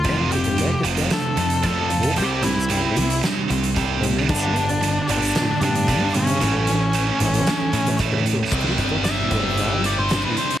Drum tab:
CC |----------------|----------------|----------------|----------------|
HH |x-xxx-xxx-xxx-xx|x-x-x-xxx-xxx-x-|x-xxx-xxx-xxx-xx|x-x-x-xxx-xxx-x-|
SD |--------o-------|--o-----o-------|--------o-------|--o-----o-------|
BD |o-----------o---|------------o---|o-----------o---|------------o---|

CC |x---------------|
HH |--x-x-x-x-x-x-xx|
SD |----o-------o---|
BD |o-o---o---------|